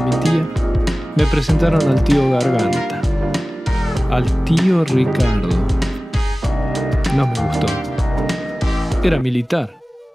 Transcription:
Already playing: grand piano C2
0.11 upright piano A#2 F3 G#3 C4 D#4, closed hi-hat
0.25 trumpet section D#4 G#4, closed hi-hat
0.43 grand piano A#1
0.55 grand piano A#1, upright piano A#2 F3 G#3 C4 D#4, kick, closed hi-hat
0.75 kick
0.87 cross-stick, snare, closed hi-hat
1.18 trumpet section D#4 G#4, kick, open hi-hat
1.48 grand piano G1, upright piano G3 A#3 D4 F4, flute D5, kick, closed hi-hat
1.80 upright piano G3 A#3 D4 F4, closed hi-hat
1.98 kick
2.10 flute G5, cross-stick, snare, closed hi-hat
2.41 grand piano A#1, flute F5, closed hi-hat
2.58 upright piano G3 A#3 D4 F4, closed hi-hat
2.73 trumpet section G3 F4 A#4, closed hi-hat
2.91 grand piano G1
3.03 grand piano G1, flute D5, kick, closed hi-hat
3.20 upright piano G3 A#3 D4 F4
3.34 cross-stick, snare, closed hi-hat
3.66 grand piano E1, trumpet section D#4 A#4, kick, open hi-hat
3.95 grand piano F1, upright piano G#3 C4 D#4 G4, kick, closed hi-hat
4.27 kick, closed hi-hat
4.57 cross-stick, snare, closed hi-hat
4.88 grand piano G1, closed hi-hat
5.05 upright piano G#3 C4 D#4 G4
5.20 trumpet section D#4 G#4, kick, closed hi-hat
5.38 grand piano F1
5.50 grand piano F1, upright piano G#3 C4 D#4 G4, kick, closed hi-hat
5.69 kick, closed hi-hat
5.82 cross-stick, snare, closed hi-hat
6.13 trumpet section D#4 G#4, kick, snare, open hi-hat
6.42 upright piano C2 D#3 G3 A#3 D4, grand piano C2, flute D#5, kick, closed hi-hat
6.74 upright piano C2 D3 D#3 G3 A#3, closed hi-hat
6.93 kick
7.04 flute G5, cross-stick, snare, closed hi-hat
7.35 grand piano D#2, flute F5, closed hi-hat
7.53 upright piano C2 D#3 G3 A#3 D4, closed hi-hat
7.67 trumpet section C4 G4, closed hi-hat
7.85 grand piano C2
7.98 grand piano C2, flute D#5, kick, closed hi-hat
8.15 upright piano C2 D3 D#3 G3 A#3
8.29 cross-stick, snare, closed hi-hat
8.61 grand piano A1, trumpet section C4 G4, kick, open hi-hat
8.90 grand piano A#1, upright piano A#2 F3 G#3 C4 D#4, kick, closed hi-hat

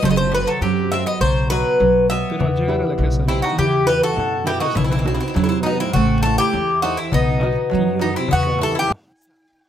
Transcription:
0.02 upright bass F#1, nylon-string guitar F#3, bouzouki A3 C5, darbuka dum
0.10 bouzouki B3 D#5
0.16 bouzouki A3 C5
0.31 bouzouki G3 B4, nylon-string guitar F#4 A4 C5, darbuka tek
0.47 bouzouki F#3 A4
0.61 upright bass F#2, bouzouki C3 G4, nylon-string guitar F#3, darbuka tek
0.91 bouzouki C4 E5, nylon-string guitar F#4 A4 C5, darbuka tek
1.06 bouzouki B3 D#5
1.21 upright bass B1, bouzouki F#3 C5, nylon-string guitar B3, darbuka dum
1.50 bouzouki F#3 B4, nylon-string guitar F#4 B4 D#5, darbuka tek
1.80 upright bass B1, nylon-string guitar F#3, darbuka tek
2.10 bouzouki B3 E5, nylon-string guitar F#4 B4 D#5, darbuka tek
2.40 upright bass E2, nylon-string guitar E3, darbuka dum
2.68 nylon-string guitar E4 G4 B4, darbuka tek
2.86 darbuka tek
2.98 upright bass B1, nylon-string guitar B2, darbuka dum
3.14 darbuka dum
3.27 bouzouki C4 E4, nylon-string guitar E4 G4 B4, darbuka tek
3.42 bouzouki D#4 F#4, darbuka tek
3.57 upright bass E2, nylon-string guitar E3, bouzouki E4 G4, darbuka dum
3.86 nylon-string guitar E4 F#4 B4, bouzouki G4 B4, darbuka tek
4.03 bouzouki F#4 A4
4.16 upright bass F#2, nylon-string guitar B2, darbuka tek
4.45 nylon-string guitar E4 F#4 B4, bouzouki E4 G4, darbuka tek
4.60 bouzouki D#4 F#4
4.75 upright bass B1, nylon-string guitar B2, bouzouki B3 E4, darbuka dum
4.84 bouzouki C4 E4
4.92 bouzouki C4 E4
4.98 bouzouki C4 E4
5.05 nylon-string guitar B3 D#4 F#4, bouzouki C4 E4, darbuka tek
5.15 bouzouki C4 E4
5.21 bouzouki C4 E4
5.28 bouzouki C4 E4
5.35 upright bass E2, nylon-string guitar F#3, bouzouki C4 E4, darbuka tek
5.44 bouzouki C4 E4
5.49 bouzouki C4 E4
5.63 nylon-string guitar B3 D#4 F#4, bouzouki B3 D#4, darbuka tek
5.80 bouzouki C4 E4, darbuka tek
5.93 upright bass A1, nylon-string guitar A3, bouzouki C4 F#4, darbuka dum
6.23 nylon-string guitar E4 A4 C5, bouzouki F#4 A4, darbuka tek
6.38 bouzouki E4 G4
6.54 upright bass E2, nylon-string guitar E3, darbuka tek
6.82 bouzouki D#4 F#4, nylon-string guitar E4 A4 C5, darbuka tek
6.97 bouzouki C4 E4
7.12 upright bass B1, bouzouki B3 D#4, nylon-string guitar B3, darbuka dum
7.41 nylon-string guitar F#4 B4 D#5, darbuka tek
7.56 darbuka tek
7.70 upright bass F#2, nylon-string guitar F#3, darbuka tek
7.99 bouzouki B3 D#4, nylon-string guitar F#4 B4 D#5, darbuka tek
8.15 bouzouki C4 E4, darbuka tek
8.28 upright bass E2, nylon-string guitar E3, bouzouki B3, darbuka dum
8.33 bouzouki F#4
8.59 nylon-string guitar E4 G4 B4, bouzouki F#4, darbuka tek
8.63 bouzouki A4
8.75 bouzouki E4
8.79 bouzouki G4
8.88 darbuka tek

